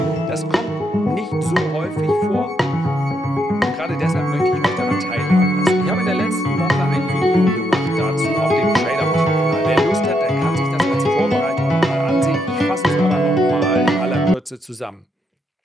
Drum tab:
SD |--r---r-|--r---r-|--r---r-|--r---r-|

SD |--r---r-|--r---r-|--r---r-|